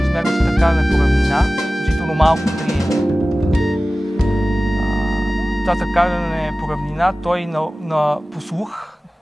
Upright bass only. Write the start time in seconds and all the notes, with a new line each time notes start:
0.41 A#1
0.58 C#2
0.91 C2
1.89 D2
2.22 F2
2.74 F2
3.23 muted upright bass stroke
3.40 F2
3.54 G1
4.20 G1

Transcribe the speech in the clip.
Измерва се търкане по равнина, с относително малко триене. това търкане по равнина, той на, на послух